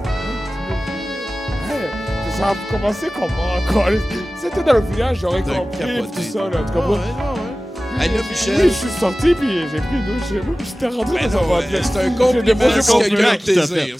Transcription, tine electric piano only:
X:1
M:4/4
L:1/16
Q:"Swing 16ths" 1/4=74
K:F#m
V:1 name="Tine electric piano"
[CEGAB]2 z [CEGAc]2 z [CEGAc]3 z [CEA^Bcg]4- [CEABcg] z | [CDEFAd]4- [CDEFAd] z [DEFAd]2 z2 [CDFGc]4- [CDFGc] z | [CEFGB]2 z [CEFGc]2 z [^B,CEFG=B]3 z [CEFGc]4- [CEFGc] z | [B,^B,CF=G=B]4- [=B,^B,CFG=B] z [=B,CFGB]3 z [B,CFGc]4- [B,CFGc] z |]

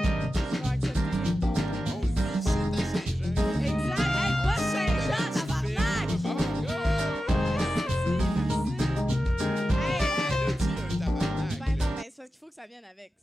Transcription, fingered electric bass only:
X:1
M:4/4
L:1/16
Q:"Swing 16ths" 1/4=100
K:Ablyd
V:1 name="Fingered electric bass" clef=bass
A,,,2 z2 C,,2 z A,,,2 z A,,,2 z A,,,2 z | F,,,4 F,,,3 D,,3 C,,3 G,,,2 z | A,,,2 z2 C,,2 z A,,,2 z A,,,2 z A,,,2 z | F,,,4 F,,,3 D,,3 C,,3 F,,2 z |
A,,,2 z2 C,,2 z A,,,2 z A,,,2 z A,,,2 z |]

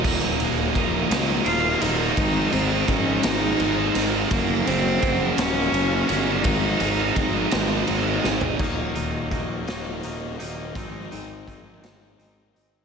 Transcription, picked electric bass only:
X:1
M:6/8
L:1/8
Q:3/8=56
K:Ebdor
V:1 name="Picked electric bass" clef=bass
E,,, E,,, E,,, D,, E,,, E,,, | A,,, A,,, A,,, A,,, A,,, A,,, | G,,, G,,, G,,, E,,, G,,, =G,,, | A,,, A,,, A,,, A,,, A,,, A,,, |
E,,, E,,, E,,, E,,, E,,, E,,, | A,,, A,,, A,,, A,,, A,,, A,,, |]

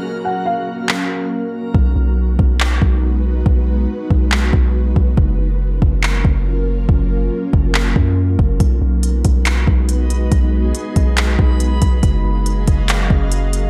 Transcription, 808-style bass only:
X:1
M:4/4
L:1/8
Q:1/4=140
K:Blyd
V:1 name="808-style bass" clef=bass
z8 | B,,, B,,,2 B,,,2 B,,,3 | B,,,2 z B,,,2 B,,,2 B,,, | F,,, F,,,2 F,,,2 F,,,3 |
F,,,2 z F,,,2 F,,2 F,,, | B,,, B,,,2 B,,,2 B,,,3 | B,,,2 z B,,,2 B,,,2 B,,, | F,,, F,,,2 F,,,2 F,,,3 |]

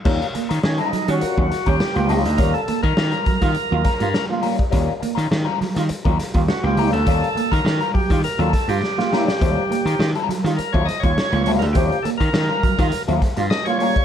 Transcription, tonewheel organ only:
X:1
M:4/4
L:1/16
Q:1/4=102
K:Ebmix
V:1 name="Tonewheel organ"
z4 D E2 _G4 =G3 E2 | B =A2 B8- B2 z3 | z12 _G =G2 =A- | =A3 B3 G2 B A2 G4- G- |
G4- G z3 B d e d3 d B | G2 =A B6 z3 e d d2 |]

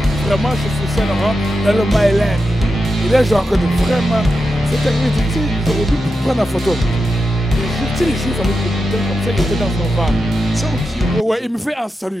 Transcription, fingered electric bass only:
X:1
M:4/4
L:1/16
Q:1/4=64
K:Dm
V:1 name="Fingered electric bass" clef=bass
D,,,4 G,,,4 B,,,3 A,,,3 D,,, F,,,- | F,,,2 D,,,4 A,,,3 C,,4 B,,,3 | D,,,4 G,,,4 B,,,3 A,,,3 D,,, F,,, |]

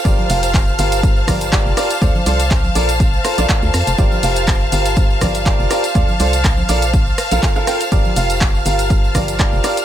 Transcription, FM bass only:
X:1
M:4/4
L:1/16
Q:"Swing 16ths" 1/4=122
K:Gm
V:1 name="FM bass" clef=bass
G,,, z F,,,3 z G,,,3 z G,,,2 z F,,, z2 | D,, z C,,3 z B,,,3 z2 B,,, z D,, F,, F,,, | G,,, z F,,,3 z G,,,3 z G,,,2 z F,,, z2 | D,, z C,,3 z B,,,3 z2 B,,, z4 |
G,,, z F,,,3 z G,,,3 z G,,,2 z F,,, z2 |]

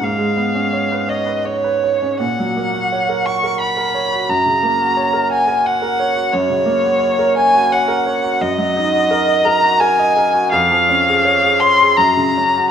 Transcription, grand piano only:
X:1
M:3/4
L:1/16
Q:1/4=86
K:F#
V:1 name="Grand piano"
G,, G, B, C c B c B c B c C | A,, F, A, F c A f A f A c F | F,, C, A, F c A f A f A c F | [K:Gblyd] ^F,, ^C, ^A, ^F ^c ^A c F c A c F |
G,, G, E G B e B G B e B G | F,, F, D A d A d A G,, D, D G |]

